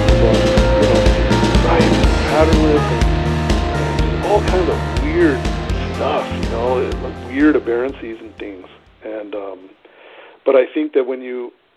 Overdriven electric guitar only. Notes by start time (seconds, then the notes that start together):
0.08 A#2 D3 A#3 C4 F4
0.32 A#3 C4 F4
0.56 A#2 D3 A#3 C4 F4
0.81 A#3 C4 F4
1.05 D3 A#3 C4 F4
1.30 A#3 C4 F4
1.54 A#2 D3 A#3 C4 F4
1.78 A#3 C4 F4
2.03 D#3 A#3 D#4 F4
2.27 A#3 D#4 F4
2.51 D#3 A#3 D#4 F4
2.76 A#3 D#4 F4
3.01 D#3 A#3 D#4 F4
3.25 A#3 D#4 F4
3.50 D#3 A#3 D#4 F4
3.74 A#3 D#4 F4
3.99 D#3 A#3 D#4 F4
4.22 A#3 D#4 F4
4.47 D#3 A#3 D#4 F4
4.71 A#3 D#4 F4
4.96 D#3 A#3 D#4 F4
5.20 A#3 D#4 F4
5.45 D#3 A#3 D#4 F4
5.69 A3 C4 G4
5.93 F3 A3 C4 G4
6.17 A3 C4 G4
6.42 F3 A3 C4 G4
6.67 A3 C4 G4
6.90 F3 A3 C4 G4
7.16 A3 C4 G4
7.39 F3 A3 C4 G4
7.64 A3 C4 G4
7.89 F3 A3 C4 G4
8.14 A3 C4 G4
8.38 F3 A3 C4 G4
8.62 A3 C4 G4
8.86 F3 A3 C4 G4
9.11 A3 C4 G4
9.35 F3 A3 C4 G4
9.59 A3 C4 G4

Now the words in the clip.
And so I'm you know stripes and patternless and and just all kinds of weird stuff, you know, weird aberrancies and things. And um but I think that when you